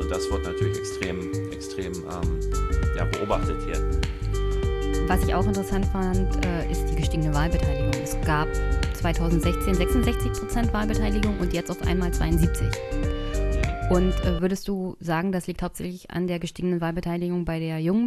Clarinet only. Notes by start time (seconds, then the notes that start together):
Already playing: G4
2.53 A4
2.71 A#4
3.13 A4
4.33 G4
7.03 C5
8.17 C5
8.22 A#4
9.43 A4
9.73 G4
12.44 A#4
12.74 C5
13.05 D5
13.33 D#5
13.64 F5
13.94 D5